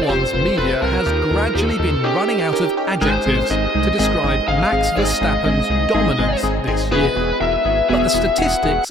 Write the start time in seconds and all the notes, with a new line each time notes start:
0.02 D5
0.09 F1 C4 F4 G4 C5
0.33 F1 C4 F4 B4
0.57 F1 C4 F4 A4 B4
0.82 C2 C4 F4 A4 A#4
1.06 D#2 D#4 F4 G4
1.30 D#2 D#4 F4 A4
1.55 D#2 D#4 F4 G4 A4
1.79 D#2 D#4 F4 A4
2.04 C#4 D#4 G4
2.28 C#4 D#4 G4
2.53 C#4 D#4 A#4
2.77 C#4 D#4 G4
3.01 G#1 G#3 C4 D#4 G#4 C5
3.26 G#1 G#3 C4 D#4 G#4
3.50 G#1 G#3 C4 D#4 G#4 D#5
3.75 C2 G#3 C4 D#4 G#4
3.99 G#1 G#3 C4 D#4 G#4 D#5
4.23 G#1 G#3 C4 D#4 G#4
4.48 G#1 G#3 C4 D#4 G#4 F5
4.72 G#1 G#3 C4 D#4 G#4
4.96 G#1 G#3 C4 D#4 G#4 D#5
5.21 G#1 G#3 C4 D#4 G#4
5.45 G#1 G#3 C4 D#4 G#4 D#5
5.70 C2 G#3 C4 D#4 G#4
5.94 G#1 G#3 C4 D#4 G#4
6.19 G#1 G#3 C4 D#4 G#4
6.43 G#1 G#3 C4 D#4 G#4
6.67 G#1 G#3 C4 D#4 G#4
6.92 E1 B3 E4 F#4 G#4 B4
7.16 E1 B3 E4 F#4 G#4
7.40 E1 B3 E4 F#4 A#4 E5
7.65 G#1 B3 E4 F#4 G#4
7.89 E1 B3 E4 F#4 G#4 E5
8.14 E1 B3 E4 F#4 G#4
8.38 E1 B3 E4 F#4 G#4 F#5
8.63 E1 B3 E4 F#4 G#4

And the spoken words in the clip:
One's media has gradually been running out of adjectives to describe Max Verstappen's dominance this year but the statistics